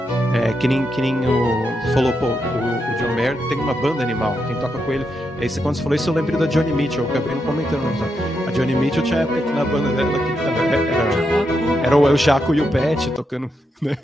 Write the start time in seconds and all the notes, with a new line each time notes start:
Already playing: A#3 C#4 F#4
0.08 B1 B2 F#3 D4 F#4 B4 D5
0.46 F#3 D4 F#4 B4
0.67 D5
0.87 B4
1.06 F#4
1.25 E1 E2 E3 G#3 B3 E4 G#4 B4 B5
1.45 E1 E2 B3 E4 A#5
1.64 G#4 G#5
1.83 E1 E2 B3 G#4 B4
1.93 F#5
2.02 E1 E2 B3 E4 G#4 E5
2.22 E1 E2 B3 D#5
2.40 E1 E2 E3 A#3 C#4 F#4 A#4 E5
2.60 E1 E2 A#3 C#4 E4 F#5
2.80 F#4 G#5
3.00 E1 E2 C#4 F#4 C#5
3.09 A#5
3.19 E1 E2 C#4 E4 A#4 B5
3.38 E1 E2 C#4 F#4 C#6
3.58 D#2 D#3 B3 F#4 B4 B5
3.78 D#2 B3 D#4
3.97 F#4 F#5
4.17 D#2 B3 F#4 B4
4.37 E1 E2 E3 B3 E4 G4 D#5
4.56 E1 E2 B3 G4 B4
4.76 F#1 F#2 F#3 A#3 F#4 A#4 C#5
4.85 F#2
4.93 F#1 F#2 C#3 F#3
4.97 F#2 C#4
5.08 F#2
5.16 F#2 F#4 A#4
5.23 F#2
5.32 F#2
5.37 F#1 F#2 F#3 F#4 A#4 B4
5.47 F#2
5.55 F#1 F#2 F#3 C#4 F#4 C#5
5.63 F#2
5.70 F#2
5.77 F#1 F#2 F#3 A#3 D#5
5.86 F#2
5.96 D#2 D#3 F#3 B3 F#4 B4 D#5 B5
6.06 D#4
6.15 D#3 F#3 G#3 F#4 D#5 B5
6.25 F#4
6.34 D#2 D#3 D#4 F#4 B4 D#5 B5
6.44 F#4
6.52 D#2 D#3 A#3 B3 F#4 D#5 F#5 B5
6.62 B5
6.71 D#2 D#3 B3 F#4 D#5 F#5 B5
6.81 F#4
6.89 D#2 D#3 D#4 F#4 B4 D#5 B5
6.99 F#4
7.08 E2 E3 C#4 G#4 C#5 B5
7.18 G#3
7.26 E3 B3 E4 G#4 C#5 B5
7.36 B4
7.44 E2 E3 A#3 E4 G#4 C#5 B5
7.55 E5
7.63 E2 E3 C#4 G#4 C#5 B5
7.73 G#5
7.81 E2 E3 G#3 G#4 C#5 B5
7.91 E5
7.99 E2 E3 E4 G#4 C#5 B5
8.09 B4
8.18 E2 E3 F#3 C#4 F#4 A#4 C#5 A#5
8.27 A#3
8.36 F#3 C#4 F#4 C#5 A#5
8.46 F#4
8.54 E2 F#3 E4 F#4 A#4 C#5 A#5
8.64 C#5
8.73 E2 F#3 G#3 C#4 F#4 C#5 F#5 A#5
8.82 A#5
8.91 E2 F#3 A#3 F#4 C#5 F#5 A#5
9.01 C#5
9.09 E2 F#3 E4 F#4 A#4 C#5 A#5
9.19 F#4
9.27 D#2 D#3 B3 F#4 B4 B5
9.37 D#4
9.46 D#3 A#3 B3 F#4 B4 B5
9.56 F#4
9.63 D#2 D#3 G#3 D#4 F#4 B4 B5
9.74 F#4
9.81 D#2 D#3 B3 F#4 B4 F#5 B5
9.92 B5
10.00 D#2 D#3 F#4 B4 F#5 B5
10.10 B4
10.19 D#2 D#3 D#4 F#4 B4 B5
10.28 B3
10.37 E2 E3 E4 G#4 B4 E5 B5
10.47 E4
10.55 E2 E3 B3 G#4 B4 E5 B5
10.74 E2 E3 G#4 B4 E5 B5
10.92 E2 E3 F#4 G#4 B4 E5 B5
11.02 B5
11.10 E2 E3 G#4 B4 E5 B5
11.21 B4
11.29 E2 E3 G#4 B4 E5 B5
11.39 B3
11.47 E2 E3 E4 G4 B4 E5 B5
11.58 E4
11.66 E2 E3 B3 G4 B4 E5 B5
11.76 G4
11.84 E2 E3 C#4 G4 B4 E5 B5
11.94 G4
12.03 E2 E3 D#4 G4 B4 E5 B5
12.13 B5
12.22 E2 E3 G4 B4 E5 G5 B5
12.31 B4
12.40 E2 E3 G4 B4 E5 B5
12.49 B3
12.58 D#2 D#3 F#3 G#3 F#4 B4 F#5 B5
12.68 D#4
12.77 D#2 F#3 A#3 B3 F#4 B4 F#5 B5
12.86 F#4
12.95 D#2 F#3 F#4 B4 F#5 B5
13.05 F#4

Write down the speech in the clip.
É, que nem, que nem o, falou, pô, o, o, John Mayer tem uma banda animal, quem toca com ele. Esse, quando você falou isso, eu lembrei da Johnny Mitchell, acabei não comentando no episódio. A Johnny Mitchell tinha época que na banda dela, quem que tava? É, era, Jaco. era o, o Jaco e o Pet tocando, né?